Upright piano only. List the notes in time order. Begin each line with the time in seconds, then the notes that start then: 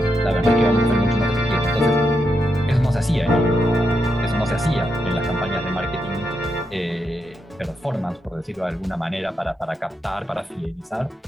Already playing: A3 C4 F4 A4
0.45 A#2 A#3 D4 F4 A4
1.79 A#3 D4 F4 A4
3.26 A#1 A#3 D4
3.31 F4 A4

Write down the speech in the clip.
la verdad es que vamos a ser mucho más efectivos. Entonces, eso no se hacía en el grupo. Eso no se hacía en las campañas de marketing eh, performance, por decirlo de alguna manera, para, para captar, para fidelizar.